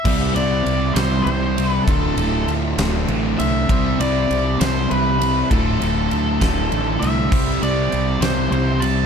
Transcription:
0.00 0.35 E5 medium
0.05 0.32 C2 loud
0.05 0.35 C3 medium
0.05 0.35 G3 loud
0.05 0.36 C4 loud
0.05 0.95 E4 loud
0.05 0.95 G4 medium
0.05 0.96 C5 loud
0.05 kick loud
0.05 crash loud
0.35 0.62 C2 medium
0.35 0.96 C3 medium
0.35 0.97 G3 loud
0.35 0.98 C4 loud
0.35 0.98 D5 loud
0.35 ride medium
0.66 0.92 C2 medium
0.66 ride medium
0.94 1.22 C2 medium
0.94 1.27 C3 loud
0.94 1.27 G3 loud
0.94 1.86 E4 medium
0.94 1.86 G4 medium
0.94 1.22 C5 medium
0.94 1.89 C5 medium
0.94 snare loud
0.94 ride loud
0.99 1.29 C4 loud
1.24 1.78 C2 medium
1.24 1.70 C5 medium
1.24 ride medium
1.28 1.58 C3 medium
1.28 1.58 G3 medium
1.28 1.59 C4 medium
1.58 1.87 C3 medium
1.58 1.87 G3 loud
1.58 1.91 C4 medium
1.58 ride medium
1.70 1.83 B4 medium
1.84 2.13 D1 loud
1.84 2.50 A4 medium
1.84 kick loud
1.88 2.18 D2 medium
1.88 2.19 A2 medium
1.88 2.20 D3 loud
1.88 2.77 A3 loud
1.88 2.78 C4 loud
1.88 2.77 F4 loud
1.88 ride loud
2.17 2.43 D1 medium
2.17 2.79 D2 medium
2.17 2.79 A2 medium
2.17 2.81 D3 medium
2.17 ride medium
2.47 2.73 D2 medium
2.47 ride medium
2.78 3.04 D1 loud
2.78 3.08 D2 loud
2.78 3.09 A2 loud
2.78 3.09 D3 loud
2.78 3.68 A3 medium
2.78 3.71 C4 medium
2.78 3.67 F4 medium
2.78 snare loud
2.78 ride loud
3.08 3.34 A1 medium
3.08 3.38 D2 medium
3.08 3.39 A2 medium
3.08 3.40 D3 medium
3.08 ride medium
3.39 3.65 C2 medium
3.39 3.67 D2 medium
3.39 3.68 A2 medium
3.39 3.68 D3 loud
3.39 4.00 E5 loud
3.39 ride medium
3.69 3.95 C2 loud
3.69 4.00 C3 medium
3.69 4.01 G3 loud
3.69 4.03 C4 loud
3.69 4.59 E4 loud
3.69 4.59 G4 medium
3.69 4.60 C5 loud
3.69 kick loud
3.69 ride loud
4.00 4.26 C2 loud
4.00 4.60 C3 medium
4.00 4.60 G3 medium
4.00 4.62 C4 medium
4.00 4.62 D5 medium
4.00 ride medium
4.31 4.56 C2 medium
4.31 ride medium
4.60 4.86 C2 loud
4.60 4.89 C3 loud
4.60 4.90 G3 loud
4.60 4.92 C4 loud
4.60 5.49 E4 medium
4.60 5.49 G4 medium
4.60 4.90 C5 medium
4.60 5.53 C5 medium
4.60 snare loud
4.60 ride loud
4.91 5.43 C2 medium
4.91 5.21 C3 loud
4.91 5.21 G3 loud
4.91 5.23 C4 loud
4.91 5.50 B4 medium
4.91 ride medium
5.22 5.49 C3 medium
5.22 5.50 G3 medium
5.22 5.53 C4 loud
5.22 ride medium
5.50 5.77 D1 loud
5.50 5.80 D2 medium
5.50 5.80 A2 medium
5.50 5.80 D3 loud
5.50 6.40 A3 medium
5.50 6.41 C4 loud
5.50 6.40 F4 loud
5.50 7.05 A4 medium
5.50 kick loud
5.50 ride loud
5.81 6.07 D1 medium
5.81 6.40 D2 medium
5.81 6.40 A2 medium
5.81 6.41 D3 loud
5.81 ride medium
6.11 6.37 D2 medium
6.11 ride medium
6.41 6.68 D1 medium
6.41 6.70 D2 medium
6.41 6.70 A2 loud
6.41 6.70 D3 medium
6.41 7.30 A3 medium
6.41 7.31 C4 medium
6.41 7.29 F4 medium
6.41 kick medium
6.41 snare loud
6.41 ride loud
6.71 6.97 A1 medium
6.71 6.99 D2 medium
6.71 7.00 A2 medium
6.71 7.00 D3 medium
6.71 ride medium
7.00 7.28 C2 medium
7.00 7.29 D2 medium
7.00 7.30 A2 medium
7.00 7.29 D3 medium
7.00 7.62 E5 loud
7.00 ride medium
7.31 7.58 C2 loud
7.31 7.61 C3 medium
7.31 7.61 G3 medium
7.31 7.63 C4 loud
7.31 8.20 E4 loud
7.31 8.20 G4 loud
7.31 8.20 C5 loud
7.31 kick loud
7.31 crash loud
7.62 7.88 C2 loud
7.62 8.21 C3 medium
7.62 8.21 G3 medium
7.62 8.22 C4 loud
7.62 8.18 D5 loud
7.62 ride medium
7.92 8.18 C2 medium
7.92 ride medium
8.20 8.47 C2 medium
8.20 8.51 C3 loud
8.20 8.51 G3 loud
8.20 8.52 C4 loud
8.20 9.06 E4 medium
8.20 9.06 G4 medium
8.20 9.06 C5 medium
8.20 8.51 C5 medium
8.20 snare loud
8.20 ride loud
8.52 9.04 C2 medium
8.52 8.80 C3 medium
8.52 8.81 G3 medium
8.52 8.82 C4 loud
8.52 8.83 C5 medium
8.52 ride medium
8.80 9.06 C3 medium
8.80 9.06 G3 medium
8.80 9.06 C4 medium
8.80 9.06 A5 loud
8.80 ride medium

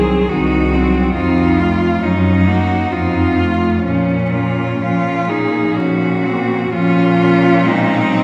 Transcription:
0.00 0.20 C2 soft
0.00 0.30 F#3 soft
0.00 0.30 C4 soft
0.00 0.31 G#4 medium
0.29 1.06 C2 soft
0.29 0.75 D#3 soft
0.29 0.75 D#4 soft
0.29 1.14 F#4 medium
0.73 1.15 F#3 soft
0.73 1.16 C4 soft
1.15 1.93 F2 soft
1.15 1.61 C4 soft
1.15 1.60 D#4 soft
1.15 2.04 F4 medium
1.59 2.03 A3 soft
1.59 2.01 F4 soft
2.02 2.82 F#2 soft
2.02 2.49 F#3 soft
2.02 2.49 C#4 soft
2.02 2.93 D#4 medium
2.47 2.92 A#3 soft
2.47 2.92 F#4 soft
2.92 3.74 F2 soft
2.92 3.40 C4 soft
2.92 3.39 D#4 soft
2.92 3.84 F4 medium
3.38 3.85 A3 soft
3.38 3.85 F4 soft
3.85 4.70 A#2 soft
3.85 4.35 F3 soft
3.85 5.25 C#4 soft
3.85 4.36 C#4 soft
4.33 4.83 A#3 soft
4.33 4.81 F4 soft
4.80 5.64 A#2 soft
4.80 5.30 F3 soft
4.80 5.31 F4 soft
5.29 5.76 A#3 soft
5.29 5.78 D#4 soft
5.29 5.79 G#4 soft
5.76 6.61 A#2 soft
5.76 6.26 F3 soft
5.76 6.27 C#4 soft
5.76 6.72 F#4 soft
6.25 6.72 A#3 soft
6.25 6.72 C4 soft
6.72 8.23 A#2 medium
6.72 7.65 F3 soft
6.72 7.15 C#4 medium
6.72 7.67 F4 medium
7.19 7.66 C#4 soft
7.64 8.11 G#3 medium
7.64 8.23 C4 medium
7.64 8.23 D#4 medium
8.09 8.23 F#3 soft

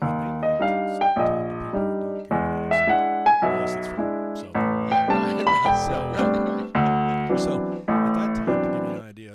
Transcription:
0.02 0.52 D#2 medium
0.43 0.60 D#5 medium
0.59 1.01 G3 medium
0.59 1.01 D4 soft
0.59 1.02 D#4 medium
0.59 0.99 F5 medium
1.01 1.18 G5 medium
1.16 1.67 A#1 medium
1.16 1.72 D#5 medium
1.73 2.15 G3 medium
1.73 2.15 D4 soft
1.73 2.15 D#4 medium
2.31 2.80 E2 medium
2.31 2.80 G#3 medium
2.71 2.88 E5 medium
2.87 3.27 G#3 medium
2.87 3.27 D4 soft
2.87 3.27 E4 medium
2.87 3.26 F#5 medium
3.26 3.42 G#5 loud
3.42 3.90 B1 medium
3.42 3.90 B2 medium
3.42 3.94 E5 medium
3.97 4.37 G#3 medium
3.97 4.38 D4 soft
3.97 4.38 E4 medium
4.55 5.02 A1 medium
4.92 5.08 G5 medium
5.08 5.48 G3 medium
5.08 5.48 A3 medium
5.08 5.48 B3 medium
5.08 5.48 C4 medium
5.08 5.48 D4 medium
5.08 5.46 A5 medium
5.47 5.63 B5 loud
5.64 6.12 E1 medium
5.64 6.16 G5 medium
6.18 6.58 G3 medium
6.18 6.58 A3 medium
6.18 6.58 B3 medium
6.18 6.58 C4 medium
6.18 6.58 D4 medium
6.75 7.23 D2 medium
7.29 7.71 E3 medium
7.29 7.71 F#3 medium
7.29 7.71 B3 medium
7.29 7.71 C4 medium
7.29 7.71 D4 medium
7.88 8.39 A1 medium
7.88 8.39 A2 medium
8.47 8.90 E3 medium
8.47 8.90 F#3 medium
8.47 8.90 B3 medium
8.47 8.90 C4 medium
8.47 8.90 D4 medium

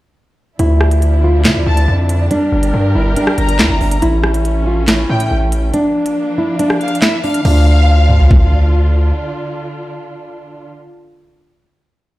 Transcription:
0.59 1.47 D2 loud
0.59 2.29 D3 medium
0.59 2.29 F3 medium
0.59 3.99 D4 medium
0.59 1.20 E4 loud
0.59 2.29 E4 medium
0.59 closed hi-hat medium
0.81 cross-stick loud
0.91 closed hi-hat medium
1.02 closed hi-hat medium
1.24 1.40 F4 medium
1.45 1.57 D3 loud
1.45 2.27 E4 loud
1.45 snare loud
1.45 clap medium
1.45 closed hi-hat medium
1.56 1.66 D2 loud
1.66 1.87 D2 loud
1.66 1.87 A5 medium
1.77 closed hi-hat medium
1.88 2.29 F2 loud
2.09 closed hi-hat medium
2.31 4.00 G3 medium
2.31 2.91 D4 loud
2.31 4.00 G4 medium
2.31 4.00 A#4 medium
2.31 closed hi-hat medium
2.52 2.73 G1 loud
2.63 closed hi-hat medium
2.74 2.94 G2 loud
2.95 3.16 G1 loud
2.95 3.12 E4 medium
3.16 3.57 D4 loud
3.16 closed hi-hat medium
3.27 cross-stick loud
3.38 3.61 G1 loud
3.38 3.98 A#5 medium
3.38 closed hi-hat medium
3.49 closed hi-hat medium
3.59 3.70 D2 medium
3.59 3.76 E4 medium
3.59 snare loud
3.59 clap medium
3.70 3.80 G1 loud
3.81 4.01 G1 loud
3.81 3.97 D4 medium
3.81 open hi-hat medium
3.91 closed hi-hat medium
4.02 5.05 A1 loud
4.02 5.72 E3 medium
4.02 5.72 A3 medium
4.02 5.72 C#4 medium
4.02 4.63 E4 loud
4.02 closed hi-hat medium
4.24 cross-stick loud
4.34 closed hi-hat medium
4.45 closed hi-hat medium
4.67 4.83 F4 medium
4.88 5.70 E4 loud
4.88 snare loud
4.88 clap medium
4.88 closed hi-hat medium
5.09 5.30 A2 loud
5.09 5.30 G5 medium
5.20 closed hi-hat medium
5.31 5.72 A1 loud
5.52 closed hi-hat medium
5.74 7.43 F3 medium
5.74 7.43 A#3 medium
5.74 7.43 D4 medium
5.74 6.34 D4 loud
5.74 closed hi-hat medium
6.06 closed hi-hat medium
6.38 6.54 E4 medium
6.59 7.00 D4 loud
6.59 closed hi-hat medium
6.70 cross-stick loud
6.81 7.01 F5 medium
6.81 closed hi-hat soft
6.88 closed hi-hat medium
6.95 closed hi-hat medium
7.02 7.18 E4 medium
7.02 7.23 E5 medium
7.02 snare loud
7.02 clap medium
7.24 7.40 D4 medium
7.24 7.44 F5 medium
7.24 open hi-hat medium
7.34 closed hi-hat medium
7.45 9.12 D2 loud
7.45 10.70 D3 medium
7.45 10.70 D4 medium
7.45 8.70 D4 medium
7.45 10.70 F4 medium
7.45 8.70 F5 loud
7.45 crash medium
8.09 mid tom medium
8.20 floor tom medium
8.31 kick loud

